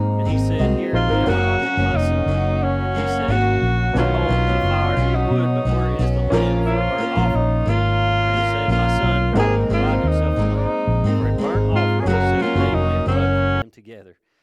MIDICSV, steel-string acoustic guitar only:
0, 0, Header, 1, 2, 480
1, 0, Start_track
1, 0, Key_signature, 6, "major"
1, 0, Tempo, 674157
1, 904, Time_signature, 4, 2, 24, 8
1, 9697, End_track
2, 0, Start_track
2, 0, Title_t, "Steel-string acoustic guitar"
2, 0, Program_c, 0, 25
2, 0, Note_on_c, 0, 56, 63
2, 0, Note_on_c, 0, 60, 65
2, 0, Note_on_c, 0, 63, 66
2, 0, Note_on_c, 0, 70, 72
2, 171, Note_off_c, 0, 56, 0
2, 178, Note_off_c, 0, 60, 0
2, 180, Note_on_c, 0, 56, 63
2, 186, Note_off_c, 0, 63, 0
2, 186, Note_on_c, 0, 60, 67
2, 194, Note_on_c, 0, 63, 68
2, 200, Note_off_c, 0, 70, 0
2, 203, Note_on_c, 0, 70, 71
2, 411, Note_off_c, 0, 56, 0
2, 417, Note_off_c, 0, 60, 0
2, 419, Note_on_c, 0, 56, 58
2, 425, Note_off_c, 0, 63, 0
2, 426, Note_on_c, 0, 60, 63
2, 430, Note_off_c, 0, 70, 0
2, 433, Note_on_c, 0, 63, 69
2, 439, Note_on_c, 0, 70, 73
2, 767, Note_off_c, 0, 70, 0
2, 776, Note_on_c, 0, 70, 58
2, 782, Note_off_c, 0, 56, 0
2, 782, Note_off_c, 0, 63, 0
2, 785, Note_off_c, 0, 60, 0
2, 791, Note_on_c, 0, 63, 54
2, 806, Note_on_c, 0, 60, 46
2, 897, Note_on_c, 0, 42, 74
2, 900, Note_off_c, 0, 70, 0
2, 900, Note_on_c, 0, 49, 73
2, 904, Note_off_c, 0, 60, 0
2, 905, Note_on_c, 0, 54, 83
2, 906, Note_on_c, 0, 58, 79
2, 908, Note_off_c, 0, 63, 0
2, 910, Note_on_c, 0, 61, 83
2, 913, Note_on_c, 0, 66, 86
2, 1129, Note_off_c, 0, 54, 0
2, 1137, Note_on_c, 0, 54, 59
2, 1140, Note_off_c, 0, 42, 0
2, 1141, Note_off_c, 0, 58, 0
2, 1142, Note_off_c, 0, 49, 0
2, 1147, Note_off_c, 0, 61, 0
2, 1148, Note_off_c, 0, 66, 0
2, 1149, Note_on_c, 0, 58, 59
2, 1154, Note_on_c, 0, 61, 70
2, 1162, Note_on_c, 0, 66, 70
2, 1252, Note_off_c, 0, 66, 0
2, 1259, Note_off_c, 0, 61, 0
2, 1260, Note_on_c, 0, 66, 56
2, 1261, Note_off_c, 0, 54, 0
2, 1267, Note_off_c, 0, 58, 0
2, 1267, Note_on_c, 0, 61, 59
2, 1276, Note_on_c, 0, 58, 54
2, 1288, Note_on_c, 0, 54, 47
2, 1614, Note_off_c, 0, 54, 0
2, 1621, Note_off_c, 0, 58, 0
2, 1622, Note_off_c, 0, 66, 0
2, 1622, Note_on_c, 0, 54, 56
2, 1625, Note_off_c, 0, 61, 0
2, 1629, Note_on_c, 0, 58, 64
2, 1637, Note_on_c, 0, 61, 62
2, 1646, Note_on_c, 0, 66, 70
2, 2095, Note_off_c, 0, 54, 0
2, 2098, Note_off_c, 0, 58, 0
2, 2098, Note_on_c, 0, 54, 63
2, 2107, Note_on_c, 0, 58, 71
2, 2112, Note_off_c, 0, 61, 0
2, 2115, Note_on_c, 0, 61, 66
2, 2118, Note_off_c, 0, 66, 0
2, 2120, Note_on_c, 0, 66, 71
2, 2329, Note_off_c, 0, 54, 0
2, 2337, Note_off_c, 0, 58, 0
2, 2338, Note_on_c, 0, 54, 66
2, 2344, Note_off_c, 0, 61, 0
2, 2345, Note_on_c, 0, 58, 55
2, 2352, Note_off_c, 0, 66, 0
2, 2352, Note_on_c, 0, 61, 63
2, 2360, Note_on_c, 0, 66, 69
2, 2818, Note_on_c, 0, 47, 69
2, 2824, Note_off_c, 0, 58, 0
2, 2825, Note_on_c, 0, 51, 88
2, 2827, Note_off_c, 0, 54, 0
2, 2829, Note_on_c, 0, 54, 76
2, 2830, Note_on_c, 0, 59, 84
2, 2833, Note_off_c, 0, 61, 0
2, 2836, Note_on_c, 0, 61, 77
2, 3044, Note_off_c, 0, 54, 0
2, 3052, Note_on_c, 0, 54, 63
2, 3056, Note_off_c, 0, 59, 0
2, 3060, Note_off_c, 0, 47, 0
2, 3064, Note_off_c, 0, 51, 0
2, 3064, Note_off_c, 0, 61, 0
2, 3064, Note_on_c, 0, 59, 69
2, 3072, Note_on_c, 0, 61, 62
2, 3077, Note_off_c, 0, 66, 0
2, 3080, Note_on_c, 0, 66, 70
2, 3174, Note_off_c, 0, 61, 0
2, 3177, Note_off_c, 0, 54, 0
2, 3181, Note_off_c, 0, 59, 0
2, 3183, Note_on_c, 0, 61, 55
2, 3189, Note_on_c, 0, 59, 55
2, 3191, Note_off_c, 0, 66, 0
2, 3199, Note_on_c, 0, 54, 53
2, 3528, Note_off_c, 0, 54, 0
2, 3535, Note_off_c, 0, 59, 0
2, 3537, Note_on_c, 0, 54, 66
2, 3543, Note_off_c, 0, 61, 0
2, 3544, Note_on_c, 0, 59, 66
2, 3554, Note_on_c, 0, 61, 64
2, 3558, Note_on_c, 0, 66, 70
2, 4016, Note_off_c, 0, 54, 0
2, 4023, Note_off_c, 0, 59, 0
2, 4025, Note_on_c, 0, 54, 66
2, 4030, Note_off_c, 0, 66, 0
2, 4034, Note_on_c, 0, 59, 63
2, 4040, Note_off_c, 0, 61, 0
2, 4043, Note_on_c, 0, 61, 67
2, 4050, Note_on_c, 0, 66, 67
2, 4255, Note_off_c, 0, 54, 0
2, 4260, Note_off_c, 0, 59, 0
2, 4263, Note_on_c, 0, 54, 66
2, 4268, Note_on_c, 0, 59, 72
2, 4269, Note_off_c, 0, 61, 0
2, 4274, Note_off_c, 0, 66, 0
2, 4278, Note_on_c, 0, 61, 78
2, 4283, Note_on_c, 0, 66, 71
2, 4498, Note_on_c, 0, 46, 77
2, 4501, Note_off_c, 0, 61, 0
2, 4502, Note_off_c, 0, 54, 0
2, 4505, Note_off_c, 0, 59, 0
2, 4505, Note_on_c, 0, 58, 84
2, 4507, Note_on_c, 0, 53, 88
2, 4510, Note_off_c, 0, 66, 0
2, 4510, Note_on_c, 0, 61, 93
2, 4513, Note_on_c, 0, 70, 93
2, 4515, Note_on_c, 0, 65, 93
2, 4970, Note_off_c, 0, 58, 0
2, 4972, Note_on_c, 0, 58, 69
2, 4975, Note_off_c, 0, 61, 0
2, 4980, Note_off_c, 0, 46, 0
2, 4981, Note_off_c, 0, 65, 0
2, 4983, Note_on_c, 0, 61, 67
2, 4984, Note_off_c, 0, 53, 0
2, 4990, Note_on_c, 0, 65, 69
2, 4995, Note_off_c, 0, 70, 0
2, 4998, Note_on_c, 0, 70, 68
2, 5086, Note_off_c, 0, 70, 0
2, 5095, Note_on_c, 0, 70, 58
2, 5096, Note_off_c, 0, 65, 0
2, 5097, Note_off_c, 0, 58, 0
2, 5101, Note_off_c, 0, 61, 0
2, 5105, Note_on_c, 0, 65, 56
2, 5109, Note_on_c, 0, 61, 49
2, 5122, Note_on_c, 0, 58, 52
2, 5443, Note_off_c, 0, 58, 0
2, 5452, Note_on_c, 0, 58, 62
2, 5455, Note_off_c, 0, 61, 0
2, 5458, Note_off_c, 0, 70, 0
2, 5459, Note_off_c, 0, 65, 0
2, 5463, Note_on_c, 0, 61, 64
2, 5467, Note_on_c, 0, 65, 72
2, 5476, Note_on_c, 0, 70, 70
2, 5935, Note_off_c, 0, 58, 0
2, 5938, Note_on_c, 0, 58, 65
2, 5943, Note_off_c, 0, 61, 0
2, 5945, Note_off_c, 0, 65, 0
2, 5950, Note_on_c, 0, 61, 66
2, 5959, Note_on_c, 0, 65, 69
2, 5963, Note_off_c, 0, 70, 0
2, 5966, Note_on_c, 0, 70, 73
2, 6180, Note_off_c, 0, 58, 0
2, 6186, Note_off_c, 0, 61, 0
2, 6189, Note_on_c, 0, 58, 58
2, 6191, Note_off_c, 0, 65, 0
2, 6194, Note_off_c, 0, 70, 0
2, 6196, Note_on_c, 0, 61, 60
2, 6202, Note_on_c, 0, 65, 66
2, 6214, Note_on_c, 0, 70, 72
2, 6658, Note_off_c, 0, 58, 0
2, 6659, Note_off_c, 0, 61, 0
2, 6661, Note_on_c, 0, 56, 74
2, 6662, Note_on_c, 0, 60, 82
2, 6668, Note_off_c, 0, 65, 0
2, 6668, Note_off_c, 0, 70, 0
2, 6671, Note_on_c, 0, 63, 82
2, 6671, Note_on_c, 0, 70, 85
2, 6898, Note_off_c, 0, 56, 0
2, 6902, Note_off_c, 0, 60, 0
2, 6906, Note_off_c, 0, 63, 0
2, 6906, Note_off_c, 0, 70, 0
2, 6907, Note_on_c, 0, 56, 68
2, 6914, Note_on_c, 0, 60, 66
2, 6922, Note_on_c, 0, 63, 68
2, 6930, Note_on_c, 0, 70, 73
2, 7013, Note_off_c, 0, 70, 0
2, 7022, Note_on_c, 0, 70, 58
2, 7024, Note_off_c, 0, 56, 0
2, 7024, Note_off_c, 0, 63, 0
2, 7028, Note_off_c, 0, 60, 0
2, 7032, Note_on_c, 0, 63, 55
2, 7045, Note_on_c, 0, 60, 46
2, 7376, Note_off_c, 0, 60, 0
2, 7378, Note_on_c, 0, 56, 63
2, 7382, Note_off_c, 0, 70, 0
2, 7384, Note_on_c, 0, 60, 58
2, 7387, Note_off_c, 0, 63, 0
2, 7395, Note_on_c, 0, 63, 65
2, 7399, Note_on_c, 0, 70, 71
2, 7853, Note_off_c, 0, 56, 0
2, 7862, Note_on_c, 0, 56, 61
2, 7863, Note_off_c, 0, 60, 0
2, 7869, Note_off_c, 0, 63, 0
2, 7871, Note_on_c, 0, 60, 65
2, 7878, Note_on_c, 0, 63, 63
2, 7880, Note_off_c, 0, 70, 0
2, 7883, Note_on_c, 0, 70, 69
2, 8096, Note_off_c, 0, 56, 0
2, 8103, Note_off_c, 0, 60, 0
2, 8104, Note_on_c, 0, 56, 68
2, 8110, Note_off_c, 0, 63, 0
2, 8112, Note_on_c, 0, 60, 70
2, 8113, Note_off_c, 0, 70, 0
2, 8122, Note_on_c, 0, 63, 74
2, 8125, Note_on_c, 0, 70, 69
2, 8583, Note_off_c, 0, 56, 0
2, 8587, Note_off_c, 0, 60, 0
2, 8587, Note_on_c, 0, 42, 74
2, 8589, Note_on_c, 0, 49, 76
2, 8592, Note_off_c, 0, 63, 0
2, 8593, Note_on_c, 0, 58, 84
2, 8595, Note_on_c, 0, 54, 80
2, 8598, Note_off_c, 0, 70, 0
2, 8600, Note_on_c, 0, 61, 80
2, 8601, Note_on_c, 0, 66, 77
2, 8817, Note_off_c, 0, 54, 0
2, 8823, Note_off_c, 0, 58, 0
2, 8824, Note_off_c, 0, 42, 0
2, 8825, Note_on_c, 0, 54, 66
2, 8826, Note_off_c, 0, 49, 0
2, 8831, Note_off_c, 0, 61, 0
2, 8832, Note_off_c, 0, 66, 0
2, 8832, Note_on_c, 0, 58, 63
2, 8842, Note_on_c, 0, 61, 63
2, 8849, Note_on_c, 0, 66, 66
2, 8932, Note_off_c, 0, 66, 0
2, 8940, Note_off_c, 0, 61, 0
2, 8941, Note_on_c, 0, 66, 61
2, 8944, Note_off_c, 0, 54, 0
2, 8945, Note_off_c, 0, 58, 0
2, 8949, Note_on_c, 0, 61, 50
2, 8954, Note_on_c, 0, 58, 49
2, 8965, Note_on_c, 0, 54, 51
2, 9288, Note_off_c, 0, 54, 0
2, 9297, Note_on_c, 0, 54, 56
2, 9298, Note_off_c, 0, 58, 0
2, 9301, Note_off_c, 0, 66, 0
2, 9305, Note_off_c, 0, 61, 0
2, 9306, Note_on_c, 0, 58, 56
2, 9315, Note_on_c, 0, 61, 67
2, 9321, Note_on_c, 0, 66, 65
2, 9697, Note_off_c, 0, 54, 0
2, 9697, Note_off_c, 0, 58, 0
2, 9697, Note_off_c, 0, 61, 0
2, 9697, Note_off_c, 0, 66, 0
2, 9697, End_track
0, 0, End_of_file